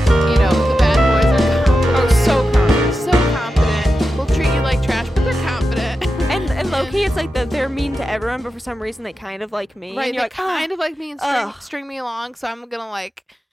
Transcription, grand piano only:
0.06 A#3 D#4 G4 A#4
0.94 C4 E4 G4 A#4
1.23 C4 E4 G4 A#4
1.66 C4 F4 G#4 C5
2.68 D4 F4 A#4 D5
3.12 D4 F4 A#4 D5
3.56 D#4 G4 A#4 D#5
3.84 D#4 G4 A#4 D#5
4.29 D#4 G4 A#4 D#5
4.44 E4 G4 A#4 C5
5.16 C4 F4 G#4 C5
5.59 C4 F4 G#4 C5
6.03 C4 F4 G#4 C5
6.19 C4 D#4 G#4 C5
7.06 A#3 D#4 G4 A#4
7.34 A#3 D#4 G4 A#4
7.77 A#3 D#4 G4 A#4
7.92 C4 E4 G4 A#4
8.65 C4 F4 G#4 A#4
8.72 C5
9.09 C4 F4 G#4 C5
9.53 C4 F4 G#4 A#4
9.69 C4 D#4 G#4 C5

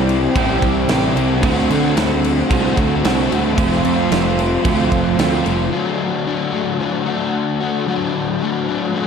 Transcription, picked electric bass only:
Already playing: C2
0.36 A1
0.63 C2
0.90 A1
1.16 C2
1.43 D2
1.70 D3
1.97 D2
2.50 C2
2.77 D2
3.05 C2
3.31 D2
3.58 F1
3.85 F2
4.12 F1
4.65 D2
4.92 F1
5.19 D2
5.46 F1

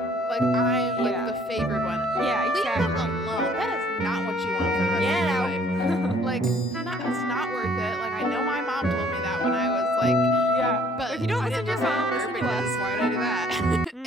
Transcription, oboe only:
Already playing: E5
1.59 D5
1.73 E5
2.19 D5
2.65 C#5
2.79 B4
2.95 A4
3.40 B4
3.54 A4
4.00 A#4
6.75 E4
6.91 F#4
7.05 G4
7.35 F#4
8.24 A4
8.54 B4
8.84 C#5
9.13 B4
9.44 E5
11.52 E4
11.68 F#4
11.82 G4
12.11 F#4
12.41 B4
13.01 A4
13.16 F#4
13.62 F#4

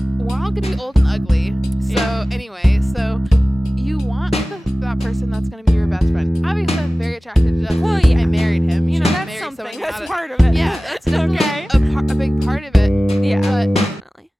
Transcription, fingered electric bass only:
Already playing: C2
0.96 C2
1.29 C2
2.64 C2
2.97 C2
3.32 C2
4.66 C2
5.67 E2
6.01 E2
7.36 E2
7.70 E2
8.04 E2
10.39 E2
11.07 E2
11.74 D2
12.75 G2

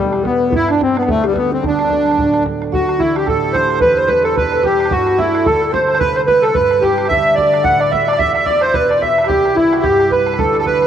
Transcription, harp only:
Already playing: E2 G3 A3 B3 D4 E4
0.00 B2
0.26 G3 B3 E4
0.54 G2
0.82 B3 D4
1.09 D2
1.35 G3 B3 D4
1.63 D2
1.88 F#3 A3
1.94 D4
2.19 A2
2.45 F#3 A3 D4
2.73 D2
3.00 E3 A3 D4
3.28 A2
3.54 E3 A3 D4
3.83 E2
4.10 E3 G3 D4
4.37 B2
4.64 E3 G3 D4
4.92 G2
5.18 G3 A3 D4
5.46 D2
5.73 G3 A3 D4
6.00 C3
6.28 G3 C4 E4
6.57 G2
6.83 G3 C4 E4
7.10 D3
7.38 A3 D4 F#4
7.65 A2
7.92 A3 D4 F#4
8.20 E2
8.47 B3 E4 F#4
8.75 B2
9.01 B3 E4 F#4
9.30 C2
9.56 G3 C4 E4
9.85 G2
10.11 C4 E4
10.38 D2
10.65 F#3 A3 D4

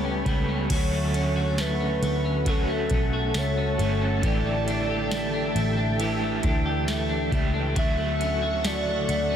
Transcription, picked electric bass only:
Already playing: C#2
0.26 C#2
0.70 D2
2.02 D2
2.91 B1
3.35 C#2
3.79 G1
4.23 A1
5.55 A1
6.44 D2
7.32 C#2
7.76 D2
9.09 D2

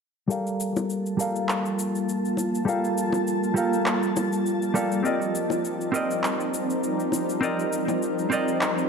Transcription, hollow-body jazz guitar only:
0.28 G3 G4 A4 A#4 F5
1.17 G3 G4 A4 A#4 F5
2.65 G3 G4 A4 A#4 F5
3.54 G3 G4 A4 A#4 F5
4.74 G3 G4 A4 A#4 F5
5.03 C4 G4 A#4 D5 D#5
5.92 C4 G4 A#4 D5 D#5
7.41 C4 G4 A#4 D5 D#5
8.30 C4 G4 A#4 D5 D#5

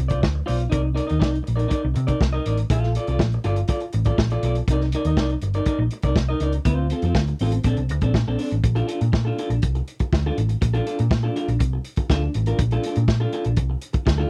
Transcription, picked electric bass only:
0.00 C2
0.23 D2
0.49 B1
0.73 C2
1.11 D#2
1.48 A#1
1.84 C2
1.96 C3
2.21 C2
2.46 A1
2.71 A#1
3.08 C2
3.20 A#1
3.45 G1
3.94 A1
4.18 A#1
4.43 B1
4.68 C2
5.05 D#2
5.42 G1
5.79 A#1
6.04 C2
6.16 C2
6.41 C#2
6.66 D2
7.03 F2
7.15 D2
7.41 A1
7.65 A#1
7.78 C2
7.91 D2
8.02 A#1
8.14 A#2
8.27 A#1
8.52 A1
8.64 A#1
9.02 A#2
9.13 A#2
9.50 A#1
9.63 C2
10.13 D2
10.38 A1
10.62 A#1
11.00 A#2
11.11 A#2
11.48 A#1
11.61 C2
12.10 D2
12.35 A1
12.59 A#1
12.97 A#2
13.08 A#2
13.46 A#1
13.58 C2
14.07 D2

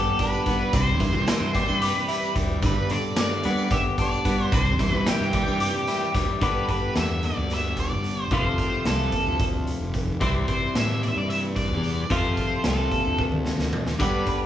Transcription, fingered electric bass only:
0.47 G2
0.73 C2
1.00 G2
1.15 C2
1.40 G2
1.68 G2
2.36 D2
2.62 G1
3.45 G2
4.25 G2
4.52 C2
4.79 G2
4.93 C2
5.20 G2
5.47 G2
6.15 D2
6.41 G1
6.96 E2
7.36 D2
7.91 G1
8.31 F1
8.86 C2
9.26 D2
9.80 F1
10.21 C2
10.76 A2
11.16 G2
11.70 E2
12.10 F2
12.64 C2
13.05 D2
13.59 D2
13.99 G2

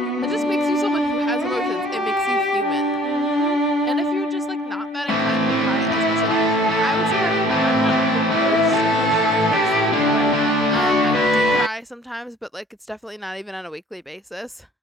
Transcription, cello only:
Already playing: B3
0.22 D4
1.45 F#4
1.85 G4
2.66 D4
5.10 C4
5.90 E4
6.30 A4
7.11 G4
7.50 C4
8.33 E4
8.73 A4
9.53 G4
9.95 D4
10.74 F#4
11.16 B4

